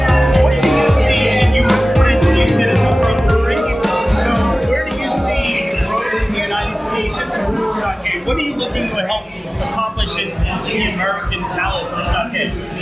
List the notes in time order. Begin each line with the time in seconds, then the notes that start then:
Already playing: C#3 F3 A#3 C4 D#4 G#4
0.08 C#3 F3, kick, closed hi-hat
0.12 C5
0.34 C#2 A#3, kick, closed hi-hat
0.51 C4
0.56 A#4
0.62 D#4, snare, closed hi-hat
0.80 snare
0.88 G#1 G#2 C3 A#3, kick, closed hi-hat
0.92 C5
1.15 G#1 G#2, closed hi-hat
1.42 F3, kick, closed hi-hat
1.58 G#1
1.68 A#3, snare, closed hi-hat
1.95 C4, kick, closed hi-hat
2.22 G#2 F3, kick, snare, closed hi-hat
2.48 G#2 A#3, closed hi-hat, high tom
2.76 G#1 C4 C5, closed hi-hat, mid tom
2.92 mid tom
3.03 G#1 A#3, closed hi-hat, floor tom
3.19 floor tom
3.28 A#2 F6, kick, closed hi-hat
3.32 G#4
3.56 G#3 A#4, closed hi-hat
3.73 C#6
3.83 C#4 C5, snare, closed hi-hat
4.09 D#4 D#6, kick, closed hi-hat
4.36 C#4 C5, kick, closed hi-hat
4.51 F6
4.62 G#3, kick, closed hi-hat
4.80 D#6
4.89 D#4 D#6, snare, closed hi-hat
5.07 snare
5.17 D#3 C#5 F6, kick, closed hi-hat
5.44 D#3, closed hi-hat
5.59 C#6
5.70 C#4, closed hi-hat
5.86 D#6
5.97 G4, snare, closed hi-hat
6.23 C#6, kick, closed hi-hat
6.50 G4, kick, closed hi-hat
6.76 C#4 C#6, kick, closed hi-hat
7.05 C5 D#6, snare, closed hi-hat
7.22 snare
7.31 G4 C#6, kick, closed hi-hat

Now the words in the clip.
what do you see, and you represent, you said a number of breweries, Yes. so where do you see growth in the United States in terms of sake? What are you looking to help accomplish in the American palate for sake?